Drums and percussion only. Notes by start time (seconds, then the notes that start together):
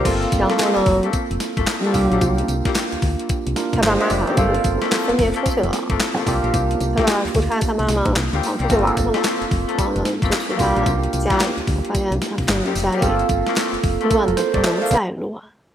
0.05 kick, closed hi-hat, crash, tambourine
0.23 closed hi-hat
0.32 kick, closed hi-hat, tambourine
0.50 snare, closed hi-hat
0.59 snare, clap, closed hi-hat, tambourine
0.77 closed hi-hat
0.86 kick, open hi-hat
1.03 closed hi-hat
1.13 kick, closed hi-hat, tambourine
1.31 closed hi-hat
1.40 snare, closed hi-hat, tambourine
1.57 kick, closed hi-hat
1.67 snare, clap, closed hi-hat, tambourine
1.84 closed hi-hat
1.94 kick, open hi-hat, tambourine
2.12 closed hi-hat
2.21 kick, closed hi-hat, tambourine
2.38 closed hi-hat
2.48 closed hi-hat, tambourine
2.65 kick, snare, closed hi-hat
2.75 snare, clap, closed hi-hat, tambourine
2.92 closed hi-hat
3.02 kick, open hi-hat
3.19 closed hi-hat
3.29 kick, closed hi-hat, tambourine
3.47 closed hi-hat
3.56 snare, closed hi-hat, tambourine
3.73 kick, closed hi-hat
3.83 snare, clap, closed hi-hat, tambourine
4.01 closed hi-hat
4.10 open hi-hat, tambourine
4.27 closed hi-hat
4.37 kick, closed hi-hat, tambourine
4.54 closed hi-hat
4.64 kick, closed hi-hat, tambourine
4.82 snare, closed hi-hat
4.92 snare, clap, closed hi-hat, tambourine
5.09 closed hi-hat
5.19 kick, open hi-hat
5.36 closed hi-hat
5.46 kick, closed hi-hat, tambourine
5.63 closed hi-hat
5.73 snare, closed hi-hat, tambourine
5.90 kick, closed hi-hat
6.00 snare, clap, closed hi-hat, tambourine
6.17 closed hi-hat
6.27 kick, open hi-hat, tambourine
6.44 closed hi-hat
6.54 kick, closed hi-hat, tambourine
6.71 closed hi-hat
6.80 closed hi-hat, tambourine
6.98 kick, snare, closed hi-hat
7.07 snare, clap, closed hi-hat, tambourine
7.25 closed hi-hat
7.34 kick, open hi-hat
7.52 closed hi-hat
7.61 kick, closed hi-hat, tambourine
7.79 closed hi-hat
7.88 snare, closed hi-hat, tambourine
8.06 kick, closed hi-hat
8.16 snare, clap, closed hi-hat, tambourine
8.33 closed hi-hat
8.43 open hi-hat, tambourine
8.60 closed hi-hat
8.70 kick, closed hi-hat, tambourine
8.87 closed hi-hat
8.97 kick, closed hi-hat, tambourine
9.14 snare, closed hi-hat
9.24 snare, clap, closed hi-hat, tambourine
9.42 closed hi-hat
9.51 kick, open hi-hat
9.69 closed hi-hat
9.79 kick, closed hi-hat, tambourine
9.96 closed hi-hat
10.05 snare, closed hi-hat, tambourine
10.22 kick, closed hi-hat
10.32 snare, clap, closed hi-hat, tambourine
10.50 closed hi-hat
10.59 kick, open hi-hat, tambourine
10.77 closed hi-hat
10.86 kick, closed hi-hat, tambourine
11.04 closed hi-hat
11.13 closed hi-hat, tambourine
11.30 kick, snare, closed hi-hat
11.40 snare, clap, closed hi-hat, tambourine
11.58 closed hi-hat
11.67 kick, open hi-hat
11.85 closed hi-hat
11.95 kick, closed hi-hat, tambourine
12.12 closed hi-hat
12.22 snare, closed hi-hat, tambourine
12.38 kick, closed hi-hat
12.48 snare, clap, closed hi-hat, tambourine
12.66 closed hi-hat
12.76 open hi-hat, tambourine
12.92 closed hi-hat
13.02 kick, closed hi-hat, tambourine
13.19 closed hi-hat
13.29 kick, closed hi-hat, tambourine
13.47 snare, closed hi-hat
13.56 snare, clap, closed hi-hat, tambourine
13.74 closed hi-hat
13.84 kick, open hi-hat
14.01 closed hi-hat
14.11 kick, closed hi-hat, tambourine
14.28 closed hi-hat
14.37 snare, closed hi-hat, tambourine
14.54 kick, closed hi-hat
14.64 snare, clap, closed hi-hat, tambourine
14.82 closed hi-hat
14.91 kick, open hi-hat, tambourine